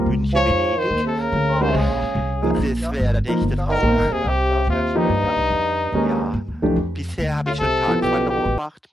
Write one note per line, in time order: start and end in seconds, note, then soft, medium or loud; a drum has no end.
0.06 0.47 C#2 medium
0.33 0.78 F3 medium
0.33 0.80 C#5 medium
0.49 0.90 F2 medium
0.76 1.03 D#3 medium
0.76 1.06 C5 medium
0.91 1.31 D#2 medium
1.04 1.18 C3 medium
1.04 1.22 A4 medium
1.16 1.60 C#3 medium
1.20 1.63 A#4 medium
1.32 1.73 D2 medium
1.59 1.72 D#3 medium
1.59 1.74 G#3 medium
1.59 1.74 C#4 medium
1.59 1.74 G4 medium
1.59 1.74 C5 medium
1.59 1.76 C5 medium
1.73 1.88 C#2 medium
1.73 2.53 C#3 medium
1.78 2.56 G#4 medium
1.88 2.02 A#1 medium
2.03 2.15 G#1 medium
2.15 2.56 C2 medium
2.42 2.56 F3 medium
2.42 2.56 A#3 medium
2.42 2.56 D#4 medium
2.42 2.57 G#4 medium
2.58 2.99 A#1 medium
2.99 3.25 G#1 medium
3.27 3.41 F3 medium
3.27 3.41 A#3 medium
3.27 3.41 D#4 medium
3.27 3.41 A#4 medium
3.27 muted upright bass stroke soft
3.42 3.82 G1 medium
3.69 4.13 D#3 medium
3.69 4.14 A#4 medium
3.83 3.97 A#1 medium
3.97 4.11 G1 medium
4.11 4.24 D#1 medium
4.11 4.26 C3 medium
4.11 4.29 G#4 medium
4.24 4.66 C2 medium
4.24 4.68 C3 medium
4.24 4.69 G4 loud
4.67 5.08 D#2 medium
4.67 4.99 C3 medium
4.67 4.99 F4 medium
4.95 6.36 G2 medium
4.95 5.08 F3 medium
4.95 5.08 A#3 medium
4.95 5.08 D#4 medium
4.95 6.36 D#4 medium
4.95 5.08 G4 medium
5.09 5.24 G2 medium
5.22 5.36 D#2 medium
5.37 5.50 C2 medium
5.50 5.91 F2 medium
5.92 6.33 D#2 medium
5.92 6.18 G#3 medium
5.92 6.18 C#4 medium
5.92 6.19 G4 medium
5.92 6.19 A#4 medium
6.34 6.49 G2 medium
6.48 6.62 D#2 medium
6.62 6.75 C2 medium
6.62 6.75 F2 medium
6.62 6.76 E3 medium
6.62 6.75 A3 medium
6.62 6.76 D4 medium
6.62 6.76 G4 medium
6.76 7.17 F2 medium
7.18 7.59 D2 medium
7.46 7.54 A2 medium
7.46 7.53 F4 medium
7.59 8.02 C2 medium
7.59 7.99 C3 medium
7.59 7.99 A4 medium
7.87 8.41 F3 medium
7.87 8.41 B3 medium
7.87 8.41 E4 medium
7.87 8.42 A4 medium
8.01 8.43 B1 medium
8.01 8.27 B2 medium
8.01 8.28 G4 medium
8.29 8.58 B2 medium
8.29 8.58 G4 medium
8.45 8.58 A1 medium